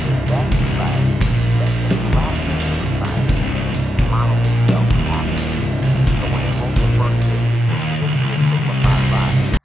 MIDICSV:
0, 0, Header, 1, 4, 480
1, 0, Start_track
1, 0, Key_signature, -3, "minor"
1, 0, Tempo, 693642
1, 355, Time_signature, 4, 2, 24, 8
1, 6624, End_track
2, 0, Start_track
2, 0, Title_t, "Distorted electric guitar"
2, 0, Program_c, 0, 30
2, 24, Note_on_c, 0, 36, 77
2, 171, Note_off_c, 0, 36, 0
2, 180, Note_on_c, 0, 36, 80
2, 257, Note_off_c, 0, 36, 0
2, 265, Note_on_c, 0, 36, 68
2, 342, Note_off_c, 0, 36, 0
2, 350, Note_on_c, 0, 36, 108
2, 654, Note_off_c, 0, 36, 0
2, 662, Note_on_c, 0, 36, 72
2, 800, Note_off_c, 0, 36, 0
2, 829, Note_on_c, 0, 46, 107
2, 1459, Note_off_c, 0, 46, 0
2, 1468, Note_on_c, 0, 39, 87
2, 1941, Note_off_c, 0, 39, 0
2, 1951, Note_on_c, 0, 36, 75
2, 2098, Note_off_c, 0, 36, 0
2, 2106, Note_on_c, 0, 36, 76
2, 2180, Note_off_c, 0, 36, 0
2, 2188, Note_on_c, 0, 36, 70
2, 2267, Note_off_c, 0, 36, 0
2, 2275, Note_on_c, 0, 36, 106
2, 2575, Note_off_c, 0, 36, 0
2, 2583, Note_on_c, 0, 36, 77
2, 2722, Note_off_c, 0, 36, 0
2, 2761, Note_on_c, 0, 46, 105
2, 3386, Note_off_c, 0, 46, 0
2, 3393, Note_on_c, 0, 39, 85
2, 3865, Note_off_c, 0, 39, 0
2, 3874, Note_on_c, 0, 36, 77
2, 4013, Note_off_c, 0, 36, 0
2, 4022, Note_on_c, 0, 36, 78
2, 4104, Note_off_c, 0, 36, 0
2, 4112, Note_on_c, 0, 36, 64
2, 4186, Note_off_c, 0, 36, 0
2, 4195, Note_on_c, 0, 36, 105
2, 4492, Note_off_c, 0, 36, 0
2, 4501, Note_on_c, 0, 36, 77
2, 4641, Note_off_c, 0, 36, 0
2, 4675, Note_on_c, 0, 46, 102
2, 5303, Note_off_c, 0, 46, 0
2, 5311, Note_on_c, 0, 39, 99
2, 5546, Note_off_c, 0, 39, 0
2, 5549, Note_on_c, 0, 38, 103
2, 5627, Note_off_c, 0, 38, 0
2, 5630, Note_on_c, 0, 36, 98
2, 5780, Note_off_c, 0, 36, 0
2, 5786, Note_on_c, 0, 38, 108
2, 5935, Note_off_c, 0, 38, 0
2, 5938, Note_on_c, 0, 36, 104
2, 6104, Note_off_c, 0, 36, 0
2, 6112, Note_on_c, 0, 36, 106
2, 6412, Note_off_c, 0, 36, 0
2, 6421, Note_on_c, 0, 36, 85
2, 6559, Note_off_c, 0, 36, 0
2, 6588, Note_on_c, 0, 46, 101
2, 6624, Note_off_c, 0, 46, 0
2, 6624, End_track
3, 0, Start_track
3, 0, Title_t, "Picked electric bass"
3, 0, Program_c, 1, 34
3, 24, Note_on_c, 1, 24, 81
3, 171, Note_off_c, 1, 24, 0
3, 178, Note_on_c, 1, 24, 72
3, 260, Note_off_c, 1, 24, 0
3, 266, Note_on_c, 1, 24, 78
3, 347, Note_off_c, 1, 24, 0
3, 357, Note_on_c, 1, 24, 95
3, 645, Note_off_c, 1, 24, 0
3, 659, Note_on_c, 1, 24, 71
3, 821, Note_off_c, 1, 24, 0
3, 841, Note_on_c, 1, 34, 89
3, 1447, Note_off_c, 1, 34, 0
3, 1473, Note_on_c, 1, 27, 86
3, 1925, Note_off_c, 1, 27, 0
3, 1947, Note_on_c, 1, 24, 82
3, 2094, Note_off_c, 1, 24, 0
3, 2101, Note_on_c, 1, 24, 74
3, 2183, Note_off_c, 1, 24, 0
3, 2190, Note_on_c, 1, 24, 83
3, 2271, Note_off_c, 1, 24, 0
3, 2279, Note_on_c, 1, 24, 87
3, 2567, Note_off_c, 1, 24, 0
3, 2580, Note_on_c, 1, 24, 70
3, 2742, Note_off_c, 1, 24, 0
3, 2757, Note_on_c, 1, 34, 92
3, 3366, Note_off_c, 1, 34, 0
3, 3393, Note_on_c, 1, 27, 94
3, 3846, Note_off_c, 1, 27, 0
3, 3872, Note_on_c, 1, 24, 75
3, 4017, Note_off_c, 1, 24, 0
3, 4029, Note_on_c, 1, 24, 74
3, 4108, Note_off_c, 1, 24, 0
3, 4117, Note_on_c, 1, 24, 85
3, 4195, Note_off_c, 1, 24, 0
3, 4201, Note_on_c, 1, 24, 79
3, 4489, Note_off_c, 1, 24, 0
3, 4506, Note_on_c, 1, 24, 73
3, 4666, Note_off_c, 1, 24, 0
3, 4679, Note_on_c, 1, 34, 91
3, 5131, Note_off_c, 1, 34, 0
3, 6119, Note_on_c, 1, 24, 96
3, 6407, Note_off_c, 1, 24, 0
3, 6428, Note_on_c, 1, 24, 75
3, 6585, Note_off_c, 1, 24, 0
3, 6598, Note_on_c, 1, 34, 93
3, 6624, Note_off_c, 1, 34, 0
3, 6624, End_track
4, 0, Start_track
4, 0, Title_t, "Drums"
4, 193, Note_on_c, 9, 51, 68
4, 262, Note_off_c, 9, 51, 0
4, 359, Note_on_c, 9, 36, 91
4, 359, Note_on_c, 9, 51, 94
4, 428, Note_off_c, 9, 36, 0
4, 428, Note_off_c, 9, 51, 0
4, 673, Note_on_c, 9, 51, 70
4, 743, Note_off_c, 9, 51, 0
4, 840, Note_on_c, 9, 36, 96
4, 844, Note_on_c, 9, 51, 102
4, 909, Note_off_c, 9, 36, 0
4, 913, Note_off_c, 9, 51, 0
4, 1152, Note_on_c, 9, 51, 75
4, 1221, Note_off_c, 9, 51, 0
4, 1317, Note_on_c, 9, 51, 96
4, 1322, Note_on_c, 9, 38, 102
4, 1386, Note_off_c, 9, 51, 0
4, 1391, Note_off_c, 9, 38, 0
4, 1473, Note_on_c, 9, 36, 102
4, 1542, Note_off_c, 9, 36, 0
4, 1630, Note_on_c, 9, 51, 73
4, 1699, Note_off_c, 9, 51, 0
4, 1718, Note_on_c, 9, 38, 36
4, 1787, Note_off_c, 9, 38, 0
4, 1799, Note_on_c, 9, 51, 99
4, 1868, Note_off_c, 9, 51, 0
4, 2108, Note_on_c, 9, 51, 76
4, 2177, Note_off_c, 9, 51, 0
4, 2279, Note_on_c, 9, 36, 99
4, 2279, Note_on_c, 9, 51, 79
4, 2348, Note_off_c, 9, 36, 0
4, 2348, Note_off_c, 9, 51, 0
4, 2591, Note_on_c, 9, 51, 65
4, 2660, Note_off_c, 9, 51, 0
4, 2760, Note_on_c, 9, 36, 91
4, 2760, Note_on_c, 9, 51, 88
4, 2829, Note_off_c, 9, 36, 0
4, 2829, Note_off_c, 9, 51, 0
4, 3073, Note_on_c, 9, 51, 59
4, 3142, Note_off_c, 9, 51, 0
4, 3239, Note_on_c, 9, 51, 79
4, 3245, Note_on_c, 9, 38, 108
4, 3308, Note_off_c, 9, 51, 0
4, 3314, Note_off_c, 9, 38, 0
4, 3395, Note_on_c, 9, 36, 103
4, 3464, Note_off_c, 9, 36, 0
4, 3551, Note_on_c, 9, 51, 58
4, 3620, Note_off_c, 9, 51, 0
4, 3644, Note_on_c, 9, 38, 37
4, 3713, Note_off_c, 9, 38, 0
4, 3719, Note_on_c, 9, 51, 90
4, 3788, Note_off_c, 9, 51, 0
4, 4031, Note_on_c, 9, 51, 60
4, 4100, Note_off_c, 9, 51, 0
4, 4201, Note_on_c, 9, 36, 95
4, 4203, Note_on_c, 9, 51, 85
4, 4270, Note_off_c, 9, 36, 0
4, 4272, Note_off_c, 9, 51, 0
4, 4512, Note_on_c, 9, 51, 69
4, 4582, Note_off_c, 9, 51, 0
4, 4677, Note_on_c, 9, 51, 86
4, 4681, Note_on_c, 9, 36, 93
4, 4747, Note_off_c, 9, 51, 0
4, 4750, Note_off_c, 9, 36, 0
4, 4992, Note_on_c, 9, 51, 67
4, 5061, Note_off_c, 9, 51, 0
4, 6117, Note_on_c, 9, 49, 113
4, 6119, Note_on_c, 9, 36, 96
4, 6186, Note_off_c, 9, 49, 0
4, 6188, Note_off_c, 9, 36, 0
4, 6427, Note_on_c, 9, 51, 75
4, 6496, Note_off_c, 9, 51, 0
4, 6518, Note_on_c, 9, 38, 36
4, 6587, Note_off_c, 9, 38, 0
4, 6599, Note_on_c, 9, 36, 100
4, 6599, Note_on_c, 9, 51, 105
4, 6624, Note_off_c, 9, 36, 0
4, 6624, Note_off_c, 9, 51, 0
4, 6624, End_track
0, 0, End_of_file